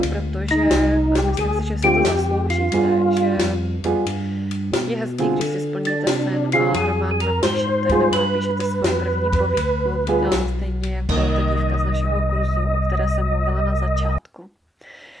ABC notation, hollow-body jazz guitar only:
X:1
M:4/4
L:1/8
Q:"Swing" 1/4=88
K:Cm
V:1 name="Hollow-body jazz guitar"
z4 z [D,A,CF] z2 | [G,=B,FA]3 [G,B,FA] z3 [D,CFA] | z3 [D,CFA] z3 [G,=B,FA] | z4 z [G,=B,FA] z2 |
[E,B,]8 |]